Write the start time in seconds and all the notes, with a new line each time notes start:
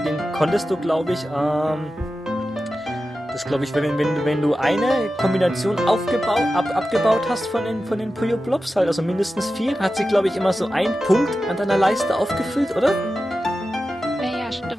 Already playing: D3
0.06 D5
0.19 F3 F5
0.35 G5
0.48 E3 C4 F5
0.78 D3
1.07 C3 E5
1.38 D3
1.67 E3
1.97 F3
2.26 A2 C4 C5
2.56 D5
2.71 E5
2.86 B2 G5
3.15 F5
3.29 E5
3.45 C3
3.74 D5
3.89 C5
4.03 E3 B4
4.18 A4
4.33 G#4
4.63 D3 B4
4.78 C5
4.90 D5
5.19 C3 E5
5.49 B2
5.78 F3 F4 C5
6.08 D5
6.23 E5
6.36 D3 G5
6.66 F5
6.81 E5
6.95 E3 D5
7.12 C5
7.26 B4
7.41 A4
7.55 A2 E4 B4
7.89 B2
8.17 C3 A4
8.78 D3
9.09 E3
9.37 A3 C5
9.53 C4
9.68 E4 D5
9.83 A4 E5
9.97 A3 G5
10.13 C4
10.26 E4 F5
10.41 A4 E5
10.57 A3
10.70 C4
10.85 E4 D5
11.01 A4 C5
11.14 E3 B4
11.28 B3 A4
11.42 E4 G#4
11.57 G#4
11.70 E3 B4
11.86 B3 C5
12.00 E4 D5
12.16 G#4
12.29 E3 E5
12.45 B3
12.60 E4
12.73 G#4
12.87 F3 D5
13.03 A3
13.16 C4 E5
13.31 F4 F5
13.45 F3 A5
13.60 A3
13.73 C4 G5
13.89 F4 F5
14.02 D3 E5
14.19 B3 D5
14.33 F4 F5
14.48 B3
14.63 E3 F5